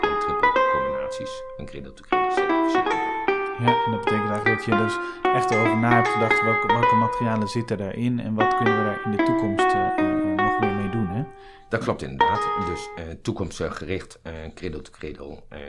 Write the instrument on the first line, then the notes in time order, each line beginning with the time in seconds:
hollow-body jazz guitar
0.03 G#4
0.43 B4
0.56 C5
2.12 F#4
2.37 G4
2.49 E4
2.75 F#4
2.86 G#4
2.90 A4
3.28 G4
3.68 A#4
4.07 G#4
4.46 G4
4.72 F4
5.25 F#4
5.52 G#4
5.65 E4
5.91 F#4
6.05 G#4
6.31 G#4
6.69 A#4
6.83 B4
8.41 F#4
8.66 G4
9.19 E4
9.59 F#4
9.98 D#4
10.39 F#4
10.63 G4
12.21 A#4
12.35 G#4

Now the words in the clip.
en triple combinaties een cradle to cradle certificering hebben. Ja, en dat betekent eigenlijk dat je dus echt erover na hebt gedacht welke, welke materialen zitten daarin en wat kunnen we daar in de toekomst uh, nog weer mee doen. Hè? Dat klopt inderdaad. Dus uh, toekomstgericht, uh, cradle to cradle,